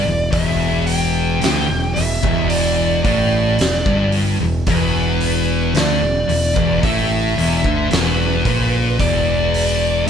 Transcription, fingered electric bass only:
0.07 0.32 E1 medium
0.32 1.37 E1 medium
1.42 1.67 D2 medium
1.71 1.95 E1 medium
1.97 2.21 E1 medium
2.23 3.00 E1 medium
3.04 3.54 A1 loud
3.58 3.83 E1 medium
3.86 4.36 G1 medium
4.41 4.65 E1 medium
4.67 5.71 E1 medium
5.74 6.00 D2 medium
6.02 6.27 E1 medium
6.28 6.53 E1 medium
6.56 6.81 E1 medium
6.83 7.33 A1 medium
7.36 7.62 E1 medium
7.64 7.89 D2 medium
7.89 8.41 E1 medium
8.46 8.96 A#1 loud
9.00 10.04 E1 medium
10.06 10.10 D2 medium

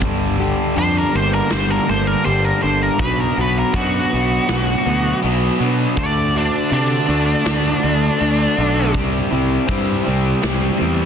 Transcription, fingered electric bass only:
0.01 0.52 G1 medium
0.77 1.02 F2 medium
1.15 1.40 G1 medium
1.52 1.77 G1 medium
1.89 2.14 G1 medium
2.26 2.51 G1 medium
2.64 2.89 G1 medium
2.99 3.25 B1 medium
3.37 3.62 B1 medium
3.74 3.99 F#2 medium
4.14 4.38 B1 medium
4.49 4.74 B1 medium
4.86 5.11 D2 medium
5.24 5.49 B1 medium
5.60 5.85 B2 medium
5.97 6.48 D2 medium
6.72 6.97 C3 medium
7.09 7.34 D2 medium
7.46 7.71 D2 medium
7.84 8.09 D2 medium
8.21 8.46 D2 medium
8.58 8.95 B1 medium
8.95 9.20 C2 medium
9.32 9.57 C2 medium
9.69 9.94 G2 medium
10.08 10.33 C2 medium
10.44 10.69 C2 medium
10.81 11.05 E2 medium

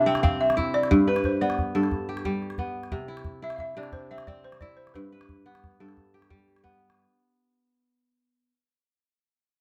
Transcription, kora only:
0.00 0.95 C3 medium
0.00 1.39 D4 medium
0.00 0.56 E4 medium
0.06 0.23 C4 medium
0.23 1.13 C4 medium
0.57 2.14 E4 medium
0.91 1.74 G2 medium
1.07 2.30 B4 medium
1.41 2.58 B3 medium
1.75 2.98 G2 medium
1.75 3.07 A4 medium
2.09 3.50 G4 medium
2.25 2.98 G3 medium
2.59 2.98 B3 medium
2.92 3.75 C3 medium
3.08 3.42 E4 medium
3.42 4.61 E4 medium
3.77 5.00 C3 medium
3.77 5.45 D4 medium
4.11 4.28 C4 medium
4.28 5.18 C4 medium
4.62 6.19 E4 medium
4.95 5.79 G2 medium
5.12 6.35 B4 medium
5.46 6.63 B3 medium
5.80 7.03 G2 medium
5.80 7.12 A4 medium
6.14 7.55 G4 medium
6.30 7.03 G3 medium
6.64 8.50 B3 medium

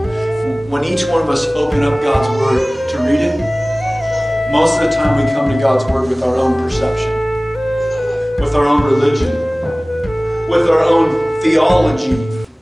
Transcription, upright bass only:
0.04 1.67 A1 medium
1.72 1.91 A1 loud
2.14 2.52 A2 loud
2.56 3.35 E2 medium
3.39 5.01 A1 medium
5.05 5.24 A1 loud
5.46 5.85 A2 medium
5.88 6.67 E2 loud
6.71 8.34 A1 medium
8.38 8.57 A1 loud
8.78 9.17 A2 loud
9.20 10.00 E2 medium
10.03 11.66 A1 medium
11.70 11.89 A1 loud
12.11 12.45 A2 medium

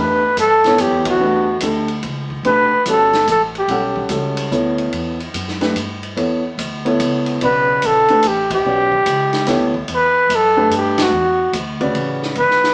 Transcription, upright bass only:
0.00 0.36 E2 medium
0.37 0.78 G2 medium
0.78 0.91 F#2 medium
0.91 1.06 E2 soft
1.07 1.19 D2 medium
1.20 1.60 E2 medium
1.62 2.02 D2 medium
2.03 2.43 C#2 medium
2.43 2.69 B1 medium
2.72 muted upright bass stroke soft
2.86 3.26 G1 medium
3.27 3.67 A1 medium
3.68 4.09 B1 medium
4.09 4.50 C#2 medium
4.51 4.92 D2 medium
4.93 5.33 E2 medium
5.34 5.74 F#2 medium
5.75 6.16 G2 medium
6.17 6.57 E2 medium
6.58 6.98 D2 medium
6.99 7.40 C#2 medium
7.41 7.81 B1 medium
7.83 8.08 A#1 medium
8.10 muted upright bass stroke soft
8.24 8.64 A1 medium
8.65 9.05 B1 medium
9.06 9.46 C#2 medium
9.48 9.88 D2 medium
9.88 10.29 E2 medium
10.29 10.70 F#2 medium
10.70 11.11 G2 medium
11.12 11.52 E2 medium
11.53 11.93 D2 medium
11.95 12.35 A1 medium
12.36 12.73 G1 medium

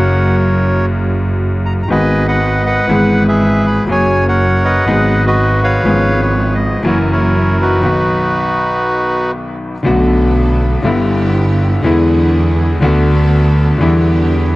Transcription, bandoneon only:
0.00 0.86 A#4 medium
0.00 0.86 C#5 medium
0.00 0.36 F#5 medium
1.66 1.73 A#5 medium
1.83 1.89 A#5 medium
1.91 2.27 B4 medium
1.91 2.27 D#5 medium
1.91 2.25 G#5 medium
2.28 2.64 B4 medium
2.28 2.86 D#5 medium
2.28 2.62 F#5 medium
2.66 3.27 B4 medium
2.66 3.23 F#5 medium
3.28 3.85 G#4 medium
3.28 3.86 B4 medium
3.28 3.66 E5 medium
3.67 3.89 B5 medium
3.91 4.27 C#5 medium
3.91 4.25 G#5 medium
4.28 4.85 A#4 medium
4.28 4.85 C#5 medium
4.28 4.64 F#5 medium
4.64 5.25 B4 medium
4.64 5.26 D#5 medium
4.64 5.22 F#5 medium
5.27 5.83 F#4 medium
5.27 5.62 B4 medium
5.27 5.60 D#5 medium
5.64 6.57 B4 medium
5.64 6.21 C#5 medium
5.64 6.22 F5 medium
6.22 6.54 C#5 medium
6.54 6.84 D#5 medium
6.87 7.10 E4 medium
6.87 7.10 A#4 medium
6.87 6.98 C#5 medium
7.12 7.81 E4 medium
7.12 7.81 A#4 medium
7.12 7.57 C#5 medium
7.62 9.31 D#4 medium
7.62 9.31 F#4 soft
7.62 9.31 B4 medium

